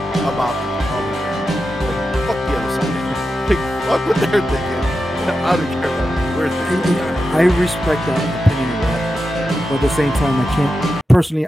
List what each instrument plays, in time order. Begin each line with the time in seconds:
Already playing: overdriven electric guitar G2 D3 G3, clean electric guitar G2 D3 G3 C4 D4 G4
0.11 picked electric bass G1, overdriven electric guitar G2 D3 G3, clean electric guitar G2 D3 G3 C4 D4 G4, lead electric guitar E5, snare, open hi-hat
0.45 picked electric bass G1, overdriven electric guitar G2 D3 G3, clean electric guitar G3 C4 D4 G4, open hi-hat
0.63 clean electric guitar G3 C4 D4 G4
0.78 picked electric bass G1, overdriven electric guitar G2 D3 G3, lead electric guitar D5, kick, open hi-hat
0.95 clean electric guitar G3 C4 D4 G4
1.12 overdriven electric guitar G2 D3 G3, clean electric guitar G3 C4 D4 G4, open hi-hat
1.32 snare
1.45 picked electric bass G1, clean electric guitar G2 D3 G3 C4 D4 G4, overdriven electric guitar G2 D3 G3, lead electric guitar C5, snare, open hi-hat
1.62 clean electric guitar G3 C4 D4 G4
1.79 picked electric bass B1, overdriven electric guitar G2 D3 G3, clean electric guitar G3 C4 D4 G4, kick, open hi-hat
1.96 clean electric guitar G3 C4 D4 G4
2.13 picked electric bass C2, clean electric guitar C3 E3 G3 C4 G4, overdriven electric guitar C3 G3 C4, kick, open hi-hat
2.47 picked electric bass C2, overdriven electric guitar C3 G3 C4, clean electric guitar E3 G3 C4 G4, kick, open hi-hat
2.63 clean electric guitar G3 C4 G4
2.80 picked electric bass C2, clean electric guitar C3 E3 G3 C4 G4, overdriven electric guitar C3 G3 C4, snare, open hi-hat
3.12 picked electric bass C2, overdriven electric guitar C3 G3 C4, clean electric guitar E3 G3 C4 G4, open hi-hat
3.28 clean electric guitar G3 C4 G4
3.46 overdriven electric guitar C3 G3 C4, kick, open hi-hat
3.62 clean electric guitar G3 C4 G4
3.79 picked electric bass C2, overdriven electric guitar C3 G3 C4, clean electric guitar E3 G3 C4 G4, open hi-hat
4.12 clean electric guitar C3 E3 G3 C4 G4, overdriven electric guitar C3 G3 C4, open hi-hat
4.16 picked electric bass C2, lead electric guitar E5, snare
4.28 clean electric guitar G3 C4 G4
4.44 overdriven electric guitar F2, clean electric guitar F3 A3 C4 G4
4.49 picked electric bass F1, overdriven electric guitar C3 F3, kick, open hi-hat
4.62 clean electric guitar A3 C4 G4
4.79 overdriven electric guitar F2 C3 F3, clean electric guitar F3 A3 C4 G4, kick
4.83 picked electric bass F1, lead electric guitar D5, open hi-hat
5.13 picked electric bass F1, overdriven electric guitar F2 C3 F3, clean electric guitar F3 A3 C4 G4
5.17 open hi-hat
5.29 clean electric guitar A3 C4 G4
5.46 picked electric bass F1, overdriven electric guitar F2 C3 F3, clean electric guitar F3 A3 C4 G4
5.51 lead electric guitar C5, snare, open hi-hat
5.79 overdriven electric guitar F2 C3, clean electric guitar F3 A3 C4 G4
5.83 picked electric bass F1, overdriven electric guitar F3, open hi-hat
5.97 clean electric guitar A3 C4 G4, kick
6.16 picked electric bass F1, overdriven electric guitar F2 C3 F3, kick, open hi-hat
6.30 clean electric guitar A3 C4 G4
6.47 overdriven electric guitar F2 C3, clean electric guitar F3 A3 C4 G4
6.51 overdriven electric guitar F3, open hi-hat
6.69 snare
6.80 picked electric bass F1, overdriven electric guitar F2 C3 F3, clean electric guitar F3 A3 C4 G4, open hi-hat
6.84 snare
6.97 clean electric guitar A3 C4 G4
7.13 picked electric bass G#1, overdriven electric guitar F2 C3 F3, clean electric guitar F3 A3 C4 G4, kick, open hi-hat
7.30 clean electric guitar A3 C4 G4
7.48 picked electric bass A1, overdriven electric guitar A2 E3 A3, kick, open hi-hat
7.82 picked electric bass A1, overdriven electric guitar A2 E3 A3, kick, open hi-hat
8.01 snare
8.15 picked electric bass A1, overdriven electric guitar A2 E3 A3, lead electric guitar E5, snare, open hi-hat
8.49 picked electric bass A1, overdriven electric guitar A2 E3 A3, open hi-hat
8.81 picked electric bass A1, overdriven electric guitar A2 E3 A3, lead electric guitar C5, kick, open hi-hat
9.14 picked electric bass A1, overdriven electric guitar A2 E3 A3, open hi-hat
9.34 snare
9.47 picked electric bass A1, overdriven electric guitar A2 E3 A3, lead electric guitar C6, snare, open hi-hat
9.81 picked electric bass A1, overdriven electric guitar A2 E3 A3, kick, open hi-hat
10.14 picked electric bass G1, overdriven electric guitar G2 D3 G3, kick, open hi-hat
10.47 picked electric bass G1, overdriven electric guitar G2 D3 G3, kick, open hi-hat
10.80 picked electric bass G1, overdriven electric guitar G2 D3 G3, snare, open hi-hat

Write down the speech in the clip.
about the other, like, fuck the other side, like, fuck what they're thinking. I don't care about what we're thinking. I. I I respect that opinion a lot, but at the same time, I can't personally.